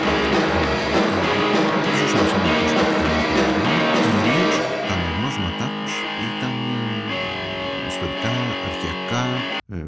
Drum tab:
CC |xxxxxxxx|xxxxxxxx|xxxxxxxx|xxxxxxx-|
SD |--o---o-|--o---o-|--o---o-|--o-----|
BD |oo-oo--o|oo-oo--o|oo-oo--o|oo-oo-o-|

CC |--------|--------|--------|--------|
SD |--------|--------|--------|--------|
BD |--------|--------|--------|--------|